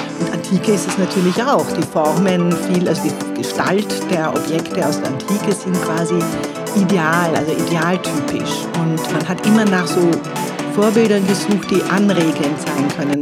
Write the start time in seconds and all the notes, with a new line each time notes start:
Already playing: C3 E3 A3 C4 E4 A4 C5
0.09 D4, open hi-hat
0.20 E3 A3 C4 E4 A4, open hi-hat
0.32 A3 C4 E4 A4 C5
0.44 reverse cymbal
0.55 A3 C4 E4 A4 D5
0.66 E3 A3 C4 E4 A4 D5, open hi-hat
0.78 D4
0.90 A3 C4 E4 A4 B4, clap
1.01 E3 A3 C4 A4
1.13 open hi-hat
1.35 G1 D3 G3 B3 D4 G4 B4 B5, kick, closed hi-hat, riser
1.59 G1 G3 B3 D4 G4 B4 B5, open hi-hat
1.70 G3 B3 D4 B4, closed hi-hat
1.82 kick, closed hi-hat
2.04 G3 B3 D4 B4, open hi-hat
2.17 G1 G3 B3 D4 G4 A4 B4 B5, closed hi-hat
2.28 kick, closed hi-hat
2.40 G1 G3 B3 D4 G4 D5 D6
2.51 G1 G3 B3 D4 E4 G4 B4 E5 E6, open hi-hat
2.63 D4, closed hi-hat
2.74 D4, kick, closed hi-hat
2.85 G1 G3 B3 D4 G4 B4 E5 E6, closed hi-hat
2.97 G1 G3 B3 D4 G4 A4 A5, open hi-hat
3.09 closed hi-hat
3.20 G1 G3 B3 D4 B4 B5, kick, closed hi-hat
3.44 G1 G3 B3 D4 G4 B4 B5, open hi-hat
3.55 G3 B3 D4 B4, closed hi-hat
3.67 kick, closed hi-hat
3.78 open hi-hat
3.89 G3 B3 D4 B4, open hi-hat
4.01 G1 G3 B3 D4 E4 G4 B4 B5, closed hi-hat
4.13 kick, closed hi-hat
4.24 G1 G3 B3 D4 G4 D5 D6
4.35 G1 G3 B3 D4 E4 G4 B4 E5 E6, open hi-hat
4.47 closed hi-hat
4.59 kick, closed hi-hat
4.70 G2 G3 B3 D4 G4 B4 E5 E6, closed hi-hat
4.82 G2 G3 B3 D4 G4 A4 A5, open hi-hat
4.94 closed hi-hat
5.04 A1 C3 E3 A3 C4 E4 A4 C5 C6, kick, closed hi-hat
5.28 A1 A3 C4 E4 A4 C5 C6, open hi-hat
5.39 E3 A3 C4 A4, closed hi-hat
5.51 kick, closed hi-hat
5.74 E3 A3 C4 A4, open hi-hat
5.86 A1 A3 C4 E4 A4 C5 C6, closed hi-hat
5.97 kick, closed hi-hat
6.09 A1 A3 C4 E4 A4 D5 D6
6.20 A1 E3 A3 C4 E4 A4 E5 E6, open hi-hat
6.32 D4, closed hi-hat
6.43 D4, kick, closed hi-hat
6.55 A1 E3 A3 C4 E4 A4 E5 E6, closed hi-hat
6.67 A1 A3 C4 E4 A4 B4 B5, open hi-hat
6.78 closed hi-hat
6.89 A1 E3 A3 C4 E4 F#4 A4 C5 C6, kick, closed hi-hat
7.13 A1 A3 C4 D4 E4 A4 C5 C6, open hi-hat
7.24 E3 A3 C4 D4 A4, closed hi-hat
7.36 D4, kick, closed hi-hat
7.47 D4, open hi-hat
7.58 E3 A3 C4 E4 A4, open hi-hat
7.70 A1 A3 C4 E4 A4 C5 C6, closed hi-hat
7.82 kick, closed hi-hat
7.93 A1 A3 C4 E4 A4 D5 D6
8.05 A1 E3 A3 C4 E4 A4 E5 E6, open hi-hat
8.17 D4, closed hi-hat
8.28 kick, closed hi-hat
8.39 A1 E3 A3 C4 E4 A4 E5 E6, closed hi-hat
8.51 A1 A3 C4 E4 A4 B4 B5, open hi-hat
8.63 closed hi-hat
8.74 B1 D3 F#3 B3 D4 F#4 B4 B5, kick, snare, closed hi-hat
8.97 B1 F#3 B3 D4 F#4 B4 B5, open hi-hat
9.08 D3 F#3 B3 F#4, snare, closed hi-hat
9.20 kick, closed hi-hat
9.43 D3 F#3 B3 F#4, snare, open hi-hat
9.55 B1 F#3 B3 D4 F#4 A4 B4 B5, closed hi-hat
9.67 kick, snare, closed hi-hat
9.78 B1 F#3 B3 D4 F#4 D5 D6
9.89 B1 D3 F#3 B3 D4 E4 F#4 E5 E6, open hi-hat
10.01 D4, closed hi-hat
10.13 D4, kick, closed hi-hat
10.24 B1 D3 F#3 B3 D4 F#4 E5 E6, closed hi-hat
10.36 B1 F#3 B3 D4 F#4 A4 A5, snare, open hi-hat
10.47 closed hi-hat
10.58 B1 D3 F#3 B3 D4 F#4 B4 B5, kick, snare, closed hi-hat
10.82 B1 F#3 B3 D4 F#4 B4 B5, open hi-hat
10.93 D3 F#3 B3 F#4, closed hi-hat
11.05 kick, closed hi-hat
11.17 open hi-hat
11.28 D3 F#3 B3 F#4, snare, open hi-hat
11.40 B1 F#3 B3 D4 E4 F#4 B4 B5, closed hi-hat
11.51 kick, snare, closed hi-hat
11.63 B1 F#3 B3 D4 F#4 D5 D6
11.74 B1 D3 F#3 B3 D4 E4 F#4 E5 E6, open hi-hat
11.86 snare, closed hi-hat
11.97 kick, closed hi-hat
12.08 B1 D3 F#3 B3 D4 F#4 E5 E6, closed hi-hat
12.20 B1 F#3 B3 D4 F#4 A4 A5, snare, open hi-hat
12.32 closed hi-hat
12.43 C2 E3 G3 C4 E4 G4 C5 C6, kick, snare, closed hi-hat
12.67 C2 G3 C4 E4 G4 C5 C6, snare, open hi-hat
12.78 E3 G3 C4 G4, closed hi-hat
12.90 kick, snare, closed hi-hat